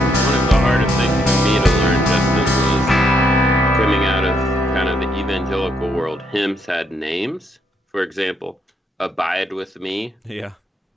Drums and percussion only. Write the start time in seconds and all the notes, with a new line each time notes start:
0.14 closed hi-hat
0.51 kick, closed hi-hat
0.89 closed hi-hat
1.26 closed hi-hat
1.66 kick, snare, closed hi-hat
2.06 closed hi-hat
2.46 closed hi-hat